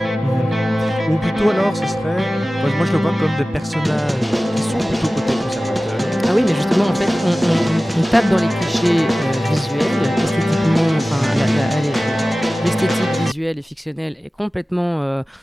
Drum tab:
RD |--------------------------------|--------------------------------|x-x-x---x---x---x---x-x-x---x---|x---x---x---x---x-x---x-x---xxxx|
HH |--------------------------------|--------------------------------|--------------------------------|--------------------o-----o-----|
SH |--------------------------------|--------------------------------|x-x-x-x-x-x-x-x-x-x-x-x-x-x-x-x-|x-x-x-x-x-x-x-x-x-x-x-x-x-x-x-x-|
CP |--------------------------------|--------------------------------|--------------------------------|--------------------------------|
SD |--------------------------------|--------------------------------|------o-o---------o-----o-------|--------o-------o-----o-----oooo|
BD |--------------------------------|--------------------------------|o---o-----------o---------o-----|o---o-o-------o-----------------|

RD |x-x-x---x---x---x---x-x-x---x---|x---x---x-x---x-x---x-x---x-x---|x-x-x---x---x---x---x-x-x---x---|
HH |--------------------------------|------------------------o-------|--------------------------------|
SH |x-x-x-x-x-x-x-x-x-x-x-x-x-x-x-x-|x-x-x-x-x-x-x-x-x-x-x-x-x-x-x-x-|x-x-x-x-x-x-x-x-x-x-x-x-x-x-x-x-|
CP |--------------------------------|--------------------------------|--------x---------------x-------|
SD |------o-o---------o-----o-------|----o-----o---------o---------o-|o-------o-------o-------o-------|
BD |o---o-----------o---------o-----|o-------------------------------|--------------------------------|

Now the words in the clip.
Mhm. Ou plutôt alors, ce serait... enfin, moi, je le vois comme des personnages qui sont plutôt côté conservateur. Ah oui, mais justement, en fait, on, on- tape dans les clichés euh, visuels, esthétiquement, enfin, Mhm. la- l'esthétique visuelle et fictionnelle est complètement euh,